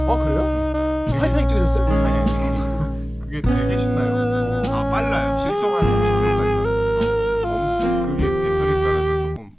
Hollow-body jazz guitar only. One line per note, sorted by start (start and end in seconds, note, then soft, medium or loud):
0.00 1.07 F3 soft
0.00 1.07 A#3 soft
1.87 3.44 D#3 soft
1.87 3.46 G#3 soft
1.92 3.46 C#4 soft
3.46 5.82 B3 soft
3.46 5.84 C#4 soft
5.82 7.81 F3 soft
5.82 7.82 A#3 soft
5.87 7.84 C4 soft
7.82 9.36 F3 soft
7.82 9.36 A#3 soft
7.82 9.36 C4 soft